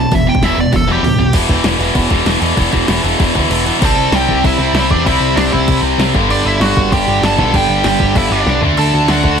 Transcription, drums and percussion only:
0.12 kick loud
0.12 open hi-hat medium
0.35 kick medium
0.43 snare loud
0.43 open hi-hat medium
0.73 kick loud
0.73 snare medium
0.73 open hi-hat medium
0.88 high tom medium
1.04 mid tom loud
1.04 open hi-hat medium
1.19 floor tom medium
1.33 kick loud
1.33 crash loud
1.33 crash medium
1.49 kick medium
1.49 crash medium
1.64 snare loud
1.64 crash medium
1.81 crash medium
1.95 kick loud
1.95 crash medium
2.10 kick medium
2.10 crash medium
2.26 snare loud
2.26 crash medium
2.42 crash medium
2.57 kick loud
2.57 crash medium
2.73 kick medium
2.73 crash medium
2.88 snare loud
2.88 crash loud
3.05 crash medium
3.20 kick loud
3.20 crash medium
3.35 kick medium
3.35 crash medium
3.51 crash medium
3.67 crash medium
3.82 kick loud
3.82 crash loud
3.82 crash medium
4.12 snare loud
4.12 crash medium
4.29 kick medium
4.44 kick loud
4.44 crash medium
4.75 snare loud
4.75 crash medium
4.91 kick medium
5.06 kick loud
5.06 crash medium
5.37 snare loud
5.37 crash medium
5.53 kick medium
5.68 kick loud
5.68 crash medium
6.00 snare loud
6.00 crash medium
6.15 kick medium
6.30 crash medium
6.61 snare loud
6.61 crash medium
6.77 kick medium
6.92 kick loud
6.92 crash medium
7.23 snare loud
7.23 crash medium
7.38 kick medium
7.54 kick loud
7.54 crash medium
7.84 snare loud
7.84 crash medium
8.00 kick medium
8.15 kick loud
8.15 crash medium
8.47 snare medium
8.62 floor tom medium
8.77 crash medium
9.08 snare loud
9.08 crash medium
9.24 kick medium

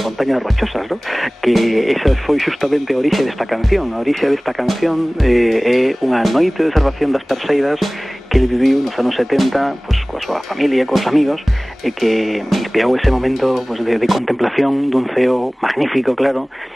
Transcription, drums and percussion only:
0.50 kick loud
0.50 ride medium
1.03 ride medium
1.55 snare medium
1.55 ride medium
2.07 kick loud
2.07 ride medium
2.39 ride medium
2.60 ride medium
3.12 snare medium
3.12 ride medium
3.64 kick loud
3.64 ride medium
4.17 ride medium
4.68 snare medium
4.68 ride medium
5.20 kick loud
5.20 ride medium
5.52 ride medium
5.73 ride medium
6.25 snare medium
6.25 ride medium
6.76 kick loud
6.76 ride medium
7.29 ride medium
7.82 snare medium
7.82 ride medium
8.34 kick loud
8.34 ride medium
8.65 ride medium
8.87 ride medium
9.39 snare medium
9.39 ride medium
9.91 kick loud
9.91 ride medium
10.22 ride medium
10.43 ride medium
10.95 snare medium
10.95 ride medium
11.48 kick loud
11.48 ride medium
11.79 ride medium
12.00 ride medium
12.52 snare medium
12.52 ride medium
13.04 kick loud
13.04 ride medium
13.36 ride medium
13.56 ride medium
14.09 snare medium
14.09 ride medium

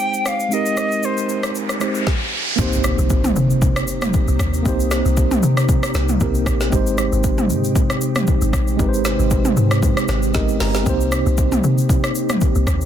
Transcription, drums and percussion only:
0.14 shaker soft
0.26 cross-stick loud
0.26 shaker medium
0.40 shaker soft
0.52 shaker medium
0.66 shaker medium
0.77 cross-stick medium
0.77 shaker medium
0.92 shaker soft
1.03 shaker medium
1.17 shaker medium
1.29 shaker medium
1.43 cross-stick medium
1.43 shaker medium
1.55 shaker medium
1.69 cross-stick medium
1.69 shaker medium
1.81 cross-stick medium
1.81 shaker medium
1.95 shaker medium
2.07 kick loud
2.07 snare medium
2.59 kick loud
2.59 shaker medium
2.73 shaker medium
2.84 cross-stick loud
2.84 shaker loud
2.99 shaker medium
3.10 kick loud
3.10 shaker medium
3.24 mid tom loud
3.24 shaker medium
3.36 shaker medium
3.50 shaker medium
3.62 kick loud
3.62 shaker medium
3.76 cross-stick loud
3.76 shaker medium
3.88 shaker medium
4.02 cross-stick loud
4.02 mid tom medium
4.02 shaker medium
4.13 kick loud
4.13 shaker medium
4.28 shaker soft
4.39 kick loud
4.39 cross-stick loud
4.39 shaker medium
4.54 shaker medium
4.66 kick loud
4.66 shaker medium
4.80 shaker medium
4.91 cross-stick loud
4.91 snare medium
4.91 shaker loud
5.06 shaker medium
5.17 kick loud
5.17 shaker medium
5.31 mid tom loud
5.31 shaker medium
5.43 shaker medium
5.57 cross-stick loud
5.57 shaker medium
5.69 kick loud
5.69 shaker medium
5.83 cross-stick loud
5.83 shaker medium
5.94 cross-stick medium
5.94 snare medium
5.94 shaker medium
6.09 mid tom medium
6.09 shaker medium
6.20 kick loud
6.20 shaker medium
6.35 shaker soft
6.46 kick loud
6.46 cross-stick loud
6.46 shaker loud
6.61 snare medium
6.61 shaker medium
6.72 kick loud
6.72 shaker medium
6.87 shaker medium
6.98 cross-stick medium
6.98 shaker loud
7.13 shaker medium
7.24 kick loud
7.24 shaker medium
7.38 mid tom medium
7.38 shaker medium
7.50 shaker medium
7.64 shaker medium
7.76 kick loud
7.76 shaker medium
7.90 cross-stick loud
7.90 shaker medium
8.01 shaker medium
8.15 cross-stick loud
8.15 mid tom medium
8.15 shaker medium
8.27 kick loud
8.27 shaker medium
8.41 shaker medium
8.53 kick loud
8.53 cross-stick loud
8.53 shaker medium
8.67 shaker soft
8.79 kick loud
8.79 shaker medium
8.94 shaker medium
9.05 cross-stick loud
9.05 snare medium
9.05 shaker loud
9.19 shaker soft
9.31 kick loud
9.31 shaker medium
9.45 mid tom loud
9.45 shaker medium
9.57 shaker medium
9.71 cross-stick loud
9.71 shaker medium
9.83 kick loud
9.83 shaker medium
9.97 cross-stick medium
9.97 shaker medium
10.08 cross-stick medium
10.08 snare medium
10.08 shaker medium
10.23 shaker medium
10.34 kick loud
10.34 snare medium
10.34 shaker medium
10.49 shaker soft
10.60 snare loud
10.60 open hi-hat medium
10.60 shaker medium
10.74 snare loud
10.74 shaker soft
10.86 kick loud
10.86 shaker medium
11.01 shaker medium
11.12 cross-stick loud
11.12 shaker loud
11.26 shaker medium
11.38 kick loud
11.38 shaker medium
11.52 mid tom medium
11.52 shaker medium
11.64 shaker medium
11.78 shaker medium
11.89 kick loud
11.89 shaker medium
12.04 cross-stick loud
12.04 shaker medium
12.15 shaker medium
12.29 cross-stick loud
12.29 mid tom medium
12.29 shaker medium
12.41 kick loud
12.41 shaker medium
12.55 shaker soft
12.67 kick loud
12.67 cross-stick loud
12.67 shaker medium
12.81 shaker medium

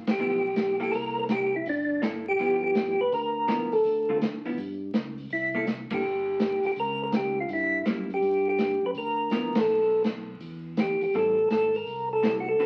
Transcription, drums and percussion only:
0.07 snare medium
0.07 ride medium
0.56 snare medium
0.56 closed hi-hat soft
0.80 open hi-hat soft
0.93 open hi-hat soft
1.29 snare medium
1.29 closed hi-hat soft
1.66 open hi-hat soft
2.02 snare medium
2.02 closed hi-hat soft
2.39 open hi-hat soft
2.75 snare medium
2.75 closed hi-hat soft
3.12 open hi-hat soft
3.48 snare medium
3.48 closed hi-hat soft
3.72 open hi-hat soft
3.84 open hi-hat soft
4.21 snare medium
4.21 closed hi-hat medium
4.45 open hi-hat soft
4.58 open hi-hat soft
4.94 snare medium
4.94 closed hi-hat soft
5.18 open hi-hat soft
5.30 open hi-hat soft
5.67 snare medium
5.67 closed hi-hat soft
5.90 kick medium
5.90 ride medium
6.40 snare medium
6.40 closed hi-hat medium
6.63 open hi-hat soft
6.76 open hi-hat soft
7.12 snare medium
7.12 closed hi-hat soft
7.49 open hi-hat soft
7.85 snare medium
7.85 closed hi-hat soft
8.10 open hi-hat soft
8.22 open hi-hat soft
8.58 snare medium
8.58 closed hi-hat soft
8.95 open hi-hat soft
9.31 snare medium
9.31 closed hi-hat soft
9.55 snare medium
9.55 ride medium
10.04 snare medium
10.04 closed hi-hat medium
10.40 open hi-hat soft
10.77 snare medium
10.77 closed hi-hat soft
11.01 open hi-hat soft
11.14 open hi-hat soft
11.50 snare medium
11.50 closed hi-hat soft
11.74 open hi-hat soft
11.87 open hi-hat soft
12.23 snare medium
12.23 closed hi-hat soft
12.60 open hi-hat soft

